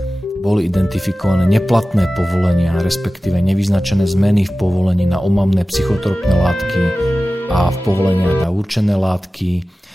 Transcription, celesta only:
Already playing: C5
0.23 G4
0.73 D5
1.23 C5
1.49 G4
1.98 D5
2.48 C5
2.73 G4
3.24 D5
3.73 C5
3.98 G4
4.49 D5
4.99 C5
5.23 G4
5.73 A#4
6.23 C5
6.73 A#4
6.98 A#4
7.48 C5
7.98 A#4
8.24 A#4

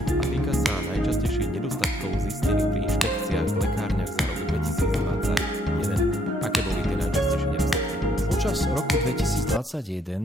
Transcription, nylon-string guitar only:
0.09 F4
0.98 D#4
1.28 F4
2.45 D#4
3.04 C5
3.33 A#4
3.56 A#4
3.64 G#4
4.81 A#4
5.40 G#4
5.98 F4
6.27 D#4
7.15 C#5
7.74 A#4
8.03 A#4
8.33 G#4
8.62 G#4
8.92 A#4
9.21 G#4
9.51 C5

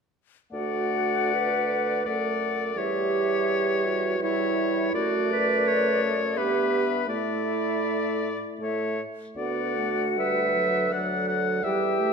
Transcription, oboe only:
0.53 D5
2.06 D5
2.78 C#5
4.22 C#5
4.94 D5
5.67 C#5
6.37 B4
7.09 D5
8.61 C#5
9.37 D5
10.19 E5
10.92 F#5
11.28 F#5
11.64 E5

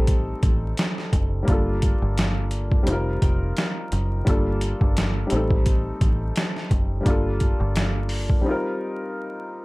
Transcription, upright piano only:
Already playing: G3 A3 C4 D#4 A4
1.43 G3 A#3
1.47 D4 F4
1.52 A4
2.83 G3 C4
2.88 D#4 F4
2.92 A#4
4.25 G3 A#3 D4 F4
4.30 A4
5.27 G3 A3
5.31 C4 D#4
5.36 A4
7.01 G3 A#3
7.05 D4 F4
7.10 A4
8.41 G3 C4
8.46 D#4 F4
8.51 A#4

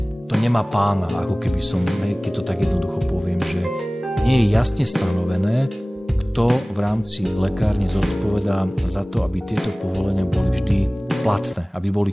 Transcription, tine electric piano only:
Already playing: D3 A3 E4 F#4 B4 C#5
0.34 D5 B5
0.57 C#5 A5
0.71 A4 F#5
0.93 G#4 E5
1.07 A#2 A#3 C#4 G#4
1.12 A#4
1.18 C5
1.49 C4 G#4
1.73 C#4 A#4
1.87 D#4 C5
2.11 F4 C#5
2.25 G4 D#5
2.47 G#4 F5
2.62 D#3 A#3 F4 G4
2.66 C#5
4.17 G#3 D#4 G4 A#4
4.21 C5
4.93 G#3 D#4 G4 A#4
4.97 B4
5.04 C5
7.22 F#3 C#4 E4 G#4
7.27 A#4
8.00 F#3 C#4 E4 G#4
8.04 A4
8.11 A#4
9.41 A#4 F#5
9.58 G#4 E5
9.80 E4 C#5
9.95 C#4 A#4
10.18 A#3 F#4
10.32 B2 B3 D4 A4
10.36 C#5
11.08 B2 B3 D4 A4
11.12 C5
11.19 C#5

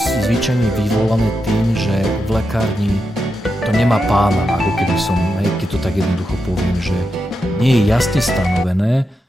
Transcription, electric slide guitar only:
0.06 E5
0.23 D5
0.34 C5
3.45 B4
3.62 D5
3.74 E5
3.91 F#5
4.49 G5
4.60 A5
4.78 G5
4.89 A5
8.00 B4
8.17 D5
8.29 E5
8.45 F#5

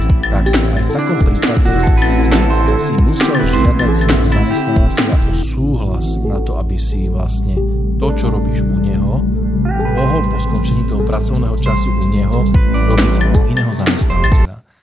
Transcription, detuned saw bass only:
0.01 A1
1.21 E1
1.66 E1
1.87 A1
3.43 E1
3.57 A1
4.76 E1
5.21 E1
5.43 A1
12.54 A1
14.10 E1
14.24 A1

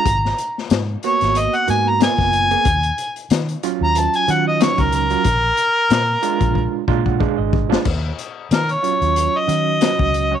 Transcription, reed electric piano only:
1.04 A#3 B3 F#4
1.67 A#3 B3 F#4
2.00 A#3 B3 F4
2.51 A#3 B3 G#4
3.64 F#3 C#4 F4
4.28 F#3 C#4 F4
4.60 F#3 C#4 D#4
5.10 F#3 C#4 F4
6.23 G#3 D4 F4
6.87 G#3 D4 F4 A#5
7.05 F#5
7.20 G#3 D4 G#4 F5
7.38 D#5
7.70 G#3 D4 F4
8.83 F#3 C#4 F4
9.48 F#3 C#4 F#4
9.81 F#3 C#4 F#4
10.31 F#3 C#4 F#4

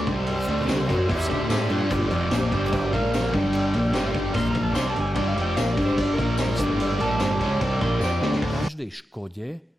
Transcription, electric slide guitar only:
Already playing: D5
1.11 G4 E5
1.30 G4 E5
1.49 G4 E5
1.71 F4 D5
1.90 F4 D5
2.11 F4 D5
2.31 G4 C5
2.53 G4 C5
2.74 G4 C5
2.91 F5
4.36 C6
4.51 A#5
4.63 A5
4.75 C6
4.90 A5
5.00 G#5
5.15 G5
5.28 F5
5.42 G5
5.57 F5
5.71 D5
5.86 C5
6.01 D5
6.13 A#4
7.01 A5
7.81 C6
8.04 G5

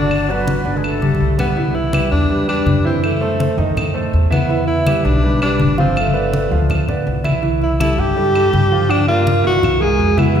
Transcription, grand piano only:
Already playing: D3 D4
0.28 F#3 F#4
0.65 D4 D5
1.01 G3 G4
1.38 G3 G4
1.56 E3 E4 E5
1.93 G3 G4 B4
2.29 G3 G4 B4
2.47 G3 G4 B4
2.84 E3 E4 E5
3.21 A3 A4 C5
3.39 A3 A4 C5
3.57 D#3 D#4 D#5
3.94 A3 A4 C5
4.30 E3 E4 E5
4.49 E3 E4 E5
4.86 G3 G4 B4
5.23 G3 G4 B4
5.41 G3 G4 B4
5.78 F3 F4 F5
6.14 B3 B4 D5
6.33 B3 B4 D5
6.51 F3 F4 F5
6.88 B3 B4 D5
7.24 E3 E4 E5
7.42 E3 E4 E5
7.80 G3 G4 A4
8.16 G3 G4 A4
8.34 G3 G4 A4
8.72 F3 F4 F5
9.08 A#3 A#4 D5
9.26 A#3 A#4 D5
9.44 E3 E4 E5
9.80 G#3 G#4 A#4
10.17 E3 E4 E5
10.36 E3 E4 E5

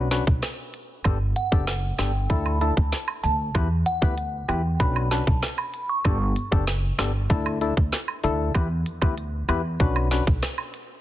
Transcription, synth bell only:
1.36 F#5
1.99 G5
2.30 B5
2.61 A5
3.23 A5
3.86 F#5
4.49 G5
4.80 B5
5.11 A5
5.58 B5
5.89 C#6

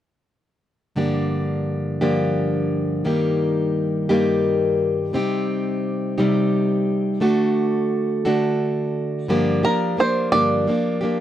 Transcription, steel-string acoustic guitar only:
0.96 G2 D3 F3 A#3 D4 G4
2.01 G2 D3 F3 A#3 D4 G4
3.04 G2 D#3 G3 A#3 D#4 G4
4.09 G2 D#3 G3 A#3 D#4 G4
5.13 C3 G3 C4 D#4 G4
6.18 C3 G3 C4 D#4 G4
7.20 D3 A3 D4 F#4 A4
8.25 D3 A3 D4 F#4 A4
9.28 G2 D3 F3 A#3 D4 G4
9.63 F3 A#3 D4 G4
9.97 F3 A#3 D4 G4
10.32 G2 D3 F3 A#3 D4 G4
10.67 F3 A#3 D4 G4
11.01 F3 A#3 D4 G4

